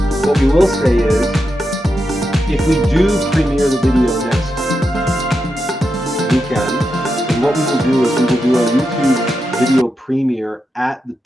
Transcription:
Already playing: G2 G3 A#3 D4 G4 A#4 F5, riser
0.11 G1 A#4, open hi-hat, high conga
0.23 G2 G3 A#3 D4 A#4, cross-stick, closed hi-hat, tambourine
0.36 G1 A#4, kick, snare, closed hi-hat, tambourine
0.48 A#4, tambourine
0.61 G1 G2 G3 A#3 D4 A#4, open hi-hat
0.73 cross-stick, closed hi-hat, tambourine, high conga
0.85 G2 A#4 D5, kick, closed hi-hat, tambourine
0.98 G2 G3 A#3 D4 A#4, tambourine, low conga
1.10 G1, kick, open hi-hat
1.23 A#4, cross-stick, closed hi-hat, tambourine
1.35 G1 G2 G3 A#3 D4 A#4, kick, snare, closed hi-hat, tambourine
1.47 tambourine, high conga
1.60 G1 A#4 D5, cross-stick, open hi-hat
1.72 G3, closed hi-hat, tambourine
1.84 G1 G2 G3 A#3 D4 G4 A#4, kick, closed hi-hat, tambourine
1.97 A#4, open hi-hat, tambourine, low conga
2.09 G1 G3, cross-stick, open hi-hat, high conga
2.22 G2 G3 A#3 D4 A#4, closed hi-hat, tambourine
2.34 G1 A#4, kick, snare, closed hi-hat, tambourine
2.47 G3, tambourine
2.59 G1 G2 G3 A#3 D4 A#4, kick, cross-stick, open hi-hat
2.71 A#4, closed hi-hat, tambourine, high conga
2.84 G1 G3 D5, kick, closed hi-hat, tambourine
2.96 G2 G3 A#3 D4 A#4, cross-stick, tambourine
3.09 G1 A#4, open hi-hat
3.21 G3, closed hi-hat, tambourine
3.33 G1 G2 G3 A#3 D4 A#4, kick, snare, closed hi-hat, tambourine
3.46 A#4, cross-stick, tambourine, high conga
3.58 G1 G3 D5, open hi-hat
3.71 closed hi-hat, tambourine
3.83 F1 A3 C4 F4 A4 C5, kick, closed hi-hat, tambourine
3.95 F3, cross-stick, tambourine, low conga
4.08 F1, open hi-hat, high conga
4.20 A3 C4 F4 A4 C5, closed hi-hat, tambourine
4.32 F1 F3 C5, kick, cross-stick, snare, closed hi-hat, tambourine
4.46 tambourine
4.57 F1 A3 C4 F4 A4 C5, open hi-hat
4.70 F3, closed hi-hat, tambourine, high conga
4.82 F2 F5, kick, cross-stick, closed hi-hat, tambourine
4.95 A3 C4 F4 A4 C5, tambourine, low conga
5.07 F1 F3, kick, open hi-hat
5.19 closed hi-hat, tambourine
5.32 F1 A3 C4 F4 A4, kick, cross-stick, snare, closed hi-hat, tambourine
5.44 F3, tambourine, high conga
5.56 F1 F5, open hi-hat
5.69 A4, cross-stick, closed hi-hat, tambourine
5.81 F1 F3 A3 C4 F4 A4 C5, kick, closed hi-hat, tambourine
5.94 open hi-hat, tambourine, low conga
6.06 F1 A4, open hi-hat, high conga
6.18 F3 A3 C4 F4 C5, cross-stick, closed hi-hat, tambourine
6.31 F1 C5, kick, snare, closed hi-hat, tambourine
6.43 A4, tambourine
6.56 F1 F3 A3 C4 F4 C5, kick, open hi-hat
6.68 cross-stick, closed hi-hat, tambourine, high conga
6.80 F1 A4 F5, kick, closed hi-hat, tambourine
6.93 F3 A3 C4 F4 C5, tambourine
7.05 F1 A3 C4 F4 D5, cross-stick, open hi-hat
7.18 F4, closed hi-hat, tambourine
7.30 F1 F5, kick, snare, closed hi-hat, tambourine
7.42 A3 C4 F4 D#5, tambourine, high conga
7.55 F1 F3 F5, cross-stick, open hi-hat
7.67 F4, closed hi-hat, tambourine
7.79 A#1 A#2 F3 A#3 D4 F4 A#4 D5, kick, cross-stick, closed hi-hat, tambourine
7.92 tambourine, low conga
8.04 A#1 A#4, cross-stick, open hi-hat, high conga
8.17 A#2 F3 A#3 D4 F4 D5, cross-stick, closed hi-hat, tambourine
8.29 A#1 D5, kick, snare, closed hi-hat, tambourine
8.42 A#4, tambourine
8.54 A#1 A#2 F3 A#3 D4 F4 D5, open hi-hat
8.66 cross-stick, closed hi-hat, tambourine, high conga
8.79 A#2 A#4 F5, kick, closed hi-hat, tambourine
8.91 A#2 F3 A#3 D4 F4 D5, tambourine, low conga
9.04 A#1, kick, open hi-hat
9.16 A#4, cross-stick, closed hi-hat, tambourine
9.28 A#1 A#2 F3 A#3 D4 F4 D5, kick, snare, closed hi-hat, tambourine
9.41 tambourine, high conga
9.53 A#1 A#4 F5, cross-stick, open hi-hat
9.66 F3, closed hi-hat, tambourine
9.78 A#1 A#2 A#3 D4 F4 A#4 D5, kick, closed hi-hat

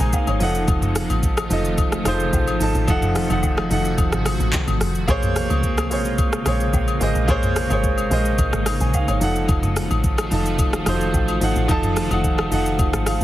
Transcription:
Already playing: C3 C#3 G#3 A#3 D#4 G#4 C5 D#5 A#5
0.00 A#1 G#5, shaker
0.13 F5, kick, low woodblock, shaker
0.27 G#1 C#5, high agogo, shaker
0.40 F1 D#3 F3 A3 D#4 F4 A4 F#5, open hi-hat, shaker
0.55 shaker
0.68 F1, kick, high agogo, shaker
0.82 mid tom, shaker
0.95 cross-stick, open hi-hat, shaker
1.10 A1, high agogo, shaker
1.23 kick, shaker
1.37 cross-stick, high agogo, shaker
1.50 F1 F3 D#4 A4 D#5, open hi-hat, shaker
1.65 shaker
1.78 kick, high agogo, shaker
1.92 cross-stick, shaker
2.05 F1 F3 D#4 G#4 C5, cross-stick, open hi-hat, high agogo, shaker
2.13 A4
2.20 shaker
2.33 A1, kick, low woodblock, shaker
2.47 high agogo, shaker
2.60 G#1 F3 D#4 F#4 A4 A5, open hi-hat, shaker
2.75 A1, shaker
2.87 F1 F3 D#4 A4 F#5, kick, high agogo, shaker
3.02 mid tom, shaker
3.15 cross-stick, open hi-hat, shaker
3.29 F1 F3 D#4 A4 F#5, high agogo, shaker
3.43 kick, low woodblock, shaker
3.57 cross-stick, high agogo
3.70 F1 F3 D#4 A4 F#5, open hi-hat, shaker
3.85 shaker
3.98 F1, kick, high agogo, shaker
4.12 G#1, cross-stick, shaker
4.26 cross-stick, open hi-hat, high agogo, shaker
4.40 A1, shaker
4.53 kick, clap, low woodblock, shaker
4.68 G#1, high agogo, shaker
4.81 F1, cross-stick, open hi-hat, shaker
4.95 shaker
5.07 A#1 C#3 G#3 A#3 F4 G#4 C5 C#5, kick, high agogo, shaker
5.23 mid tom, shaker
5.36 cross-stick, open hi-hat, shaker
5.50 C#2, high agogo, shaker
5.63 kick, shaker
5.77 cross-stick, high agogo, shaker
5.90 A#1 A#3 G#4 C5 C#5, open hi-hat, shaker
6.05 shaker
6.18 kick, high agogo, shaker
6.33 cross-stick, shaker
6.45 A#1 A#3 G#4 C5 C#5, cross-stick, open hi-hat, high agogo, shaker
6.60 shaker
6.73 A#1, kick, low woodblock, shaker
6.88 high agogo, shaker
7.00 G#1 A#3 G#4 C5 D#5, open hi-hat, shaker
7.15 A#1, shaker
7.28 A#1 A#3 D#4 G#4 C5 C#5, kick, high agogo, shaker
7.43 mid tom, shaker
7.56 cross-stick, open hi-hat, shaker
7.69 G#1 A#3 G#4 C5 C#5, high agogo, shaker
7.84 kick, shaker
7.98 high agogo, shaker
8.10 A#1 A#3 G#4 C5 D#5, open hi-hat, shaker
8.25 shaker
8.38 A#1, kick, high agogo, shaker
8.53 G#1, cross-stick, shaker
8.66 cross-stick, open hi-hat, high agogo, shaker
8.80 A#1 G#5, shaker
8.94 F5, kick, low woodblock, shaker
9.08 G#1 C#5, high agogo, shaker
9.20 F1 D#3 F3 A3 D#4 F4 F#4 A4 F#5, open hi-hat, shaker
9.35 shaker
9.48 F1, kick, high agogo, shaker
9.63 mid tom, shaker
9.76 cross-stick, open hi-hat, shaker
9.91 A1, high agogo, shaker
10.04 kick, shaker
10.18 cross-stick, high agogo, shaker
10.31 F1 F3 D#4 A4 A5, open hi-hat, shaker
10.46 shaker
10.59 kick, high agogo, shaker
10.73 cross-stick, shaker
10.86 F1 F3 D#4 F#4 C5, cross-stick, open hi-hat, high agogo, shaker
10.94 A4
11.01 shaker
11.14 A1, kick, low woodblock, shaker
11.28 high agogo, shaker
11.41 G#1 F3 D#4 A4 F#5, open hi-hat, shaker
11.56 A1, shaker
11.68 F1 F3 D#4 A4 A5, kick, high agogo, shaker
11.83 mid tom, shaker
11.96 cross-stick, open hi-hat, shaker
12.10 F1 F3 D#4 A4 F#5, high agogo, shaker
12.24 kick, shaker
12.38 cross-stick, high agogo
12.51 F1 F3 D#4 A4 F#5, open hi-hat, shaker
12.66 shaker
12.79 F1, kick, high agogo, shaker
12.93 G#1, cross-stick, shaker
13.06 F5, cross-stick, open hi-hat, high agogo, shaker

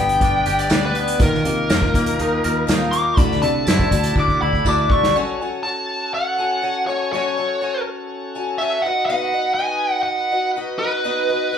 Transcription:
Already playing: G1 G2 B3 D4 G4 B4 G5
0.00 G3 B3 D4
0.09 closed hi-hat
0.19 G1 G3 D4 G4 D5, kick, closed hi-hat
0.23 B3 D4 G4
0.46 G1 B3 D4 G4, closed hi-hat
0.51 G3
0.59 D5, closed hi-hat
0.69 D2 G2 D4 G4 B4 D5, snare, closed hi-hat, tambourine
0.73 D3 G3 B3 D4 G4
0.85 B4
0.95 B3, closed hi-hat
1.08 closed hi-hat
1.19 D#2 D#3 F3 A#3 D#4 F4 A#4, kick, closed hi-hat
1.34 snare
1.45 C3 A#3 F4 A#4, closed hi-hat
1.69 F2 D#3 F3 A#3 D#4 F4 A#4, snare, closed hi-hat, tambourine
1.82 kick
1.94 D#2 A#3 F4 A#4, kick, closed hi-hat
2.06 closed hi-hat
2.18 D#2 F3 A#3 D#4 F4 A#4, closed hi-hat
2.44 D#2 A#3 F4 A#4, closed hi-hat
2.67 D#2 D#3 F3 A#3 D#4 F4 A#4, snare, closed hi-hat, tambourine
2.91 A#3 D6, closed hi-hat
3.16 D2 D3 E3 A3 D4 E4 F#4 A4 D5 B5, kick, closed hi-hat
3.31 snare
3.42 C3 A3 D4 F#4 D5 A5, closed hi-hat
3.67 F#2 D3 E3 A3 D4 E4 F#4 C5 D5, snare, closed hi-hat, tambourine
3.79 kick
3.91 D2 A3 D4 F#4 D5, kick, closed hi-hat
4.03 closed hi-hat
4.16 D2 A3 D4 E4 F#4 D5, kick
4.20 D6
4.28 kick
4.42 D2 A3 D4 E4 F#4 D5 B5
4.53 kick
4.65 D2 D3 E3 A3 D4 E4 F#4 D5 D6, kick, tambourine
4.69 F#4 D5
4.90 A3 C#6, kick
5.04 snare
5.14 F#3 C#4 F#4 A4 C#5 G#5
5.41 F#4 A4 C#5 G#5
5.63 F#4 A4 C#5 A5
6.14 F#5
6.38 F#4 A4 C#5 G#5
6.62 F#4 A4 C#5 G#5
6.87 F#4 A4 C#5 G#5
7.13 F#3 C#4 F#4 A4 C#5 G#5
7.37 F#4 A4 C#5 G#5
7.61 F#4 A4 C#5 G#5
8.35 F#4 A4 C#5 G#5
8.58 F#4 A4 C#5 E5 G#5
8.82 D#4 F#4 B4 D#5 F#5
8.86 F#4 B4
9.06 B3 D#4 F#5
9.10 F#4 B4 D#5
9.34 F#4 B4 D#5
9.54 D#4 G#5
9.59 F#4 B4 D#5
10.03 F#5
10.31 F#4 B4 D#5
10.56 D#4 F#4 B4 D#5
10.79 B4 D#5
10.83 F#4
11.04 B3 D#4 F#4 B4 D#5
11.29 F#4 B4 D#5
11.52 D#4 F#4 B4

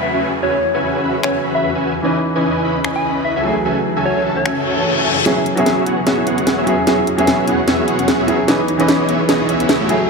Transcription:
Already playing: E2 E3 F#3 C#4 E4 F#4 G#4 B4 E5 B5, downlifter
0.03 E5
0.14 C#4 F#4 B4 E5 G#5
0.43 C#4 F#4 B4 C#5 E5 G#5
0.74 C#4 F#4 B4 E5 G#5
1.03 C#4 F#4 B4 E5 B5
1.23 C#4 F#4 B4 C#5 E5 G#5, finger snap
1.44 C#4 F#4 B4 E5 B5
1.55 E5
1.64 E5
1.75 C#4 F#4 B4 E5 G#5
2.02 C#2 C#3 E3 C#4 D#4 E4 B4 D#5 G#5
2.35 C#4 E4 B4 D#5 G#5
2.64 C#4 E4 B4 D#5 B5
2.84 C#4 E4 B4 D#5 G#5, finger snap
2.96 G#5
3.05 C#4 E4 B4 D#5 B5
3.25 E5
3.36 C#4 F#4 A4 E5 G#5
3.43 F#2 C#3 F#3 A3 E4 G#4
3.47 G#4
3.65 C#4 F#4 A4 E5 G#5
3.96 C#4 F#4 A4 E5 G#5
4.05 C#5
4.17 C#5
4.25 C#4 F#4 A4 E5 A5
4.37 C#5
4.46 C#4 F#4 A4 E5 G#5, finger snap, reverse cymbal
4.66 C#4 F#4 A4 E5 A5
4.97 C#4 F#4 A4 E5 G#5
5.25 E2 B2 F#3 B3 C#4 E4 F#4 G#4 C#5 E5, snare, closed hi-hat, riser
5.37 E4
5.46 E4, closed hi-hat
5.55 F#3 B3 C#4 E4 F#4 G#4 C#5 E5, closed hi-hat
5.66 G#4, snare, closed hi-hat
5.77 F#4
5.86 B3 E4 F#4 G#4 C#5 F#5, closed hi-hat
5.98 F#4
6.07 B3 F#4 G#4 C#5 E5, snare, closed hi-hat
6.18 E4
6.27 B3 E4 F#4 G#4 C#5 F#5, closed hi-hat
6.38 C#4, closed hi-hat
6.47 G#4, snare, closed hi-hat
6.58 B3 F#4 G#4 C#5 E5
6.66 F#3 C#4 E4 G#4, closed hi-hat
6.78 F#4
6.86 F#3 B3 C#4 E4 F#4 G#4 C#5 E5, snare, closed hi-hat
6.98 E4
7.07 E4, closed hi-hat
7.17 F#3 B3 C#4 E4 F#4 G#4 C#5 E5, closed hi-hat
7.27 G#4, snare, closed hi-hat
7.39 F#4
7.48 B3 E4 F#4 G#4 C#5 F#5, closed hi-hat
7.59 F#4
7.68 B3 F#4 G#4 C#5 E5, snare, closed hi-hat
7.79 E4
7.88 B3 E4 F#4 G#4 C#5 F#5, closed hi-hat
7.99 C#4, closed hi-hat
8.08 G#4, snare, closed hi-hat
8.19 B3 F#4 G#4 C#5 E5
8.27 F#3 C#4 E4 G#4, closed hi-hat
8.39 F#4
8.47 C#2 C#3 E3 B3 C#4 D#4 E4 G#4 B4 C#5 D#5, snare, closed hi-hat
8.59 D#4
8.68 D#4, closed hi-hat
8.77 E3 B3 C#4 D#4 E4 G#4 B4 C#5 D#5, closed hi-hat
8.88 G#4, snare, closed hi-hat
9.00 E4
9.09 B3 D#4 E4 G#4 C#5 E5, closed hi-hat
9.20 E4
9.29 B3 E4 G#4 C#5 D#5, snare, closed hi-hat
9.40 D#4
9.49 B3 D#4 E4 G#4 C#5 E5, closed hi-hat
9.60 C#4, closed hi-hat
9.69 G#4, snare, closed hi-hat
9.80 A3 E4 F#4 G#4 C#5 E5
9.88 F#3 A3 E4 G#4, closed hi-hat
10.00 F#4

